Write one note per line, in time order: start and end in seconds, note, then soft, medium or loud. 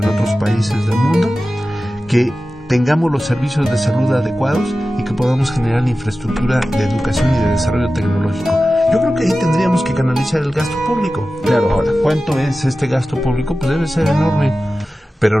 0.02 1.81 G#2 medium
0.02 0.26 D#4 medium
0.26 0.32 E4 medium
0.46 0.91 D#3 soft
0.46 0.52 F#4 medium
0.70 0.91 G#4 medium
0.91 1.36 B3 medium
0.91 1.13 B4 medium
1.14 1.36 A#4 medium
1.36 1.81 D#3 soft
1.36 3.14 G#4 medium
1.82 2.26 G#2 soft
2.28 2.72 D#3 soft
2.73 3.17 B3 soft
3.19 3.63 D#3 soft
3.19 3.65 C#4 medium
3.63 4.49 G#2 medium
3.63 4.56 D#4 medium
4.52 5.23 G#3 soft
4.52 5.23 B3 soft
4.52 5.23 D#4 soft
4.52 5.21 F#4 medium
5.22 6.78 G#4 medium
5.41 6.26 D#3 medium
6.28 6.97 G#3 soft
6.28 6.98 B3 soft
6.28 6.98 D#4 soft
6.73 7.17 C#4 medium
7.15 7.99 E2 medium
7.15 8.43 D#4 loud
8.01 8.70 E3 medium
8.01 8.70 G#3 soft
8.01 8.70 B3 soft
8.40 8.46 F#4 medium
8.45 9.33 E4 medium
8.87 9.70 B2 medium
9.30 10.11 B4 loud
9.72 10.41 G#3 soft
9.72 10.41 B3 soft
9.72 10.41 E4 medium
10.16 10.28 G#4 loud
10.58 11.41 D#3 medium
10.58 11.46 B4 loud
11.43 12.12 G#3 medium
11.43 12.12 B3 soft
11.43 12.12 D#4 medium
11.43 12.06 A#4 medium
12.10 12.31 G#4 medium
12.29 13.13 D#3 medium
12.29 13.64 G4 loud
13.14 13.84 C#4 soft
13.14 13.85 D#4 soft
13.14 13.85 G4 soft
13.63 14.06 C#4 medium
14.01 14.85 G#2 medium
14.06 14.85 D#4 medium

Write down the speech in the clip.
en otros países del mundo, que tengamos los servicios de salud adecuados y que podamos generar la infraestructura de educación y de desarrollo tecnológico. Yo creo que ahí tendríamos que canalizar el gasto público. Claro, ahora, ¿cuánto es este gasto público? Pues debe ser enorme. Pero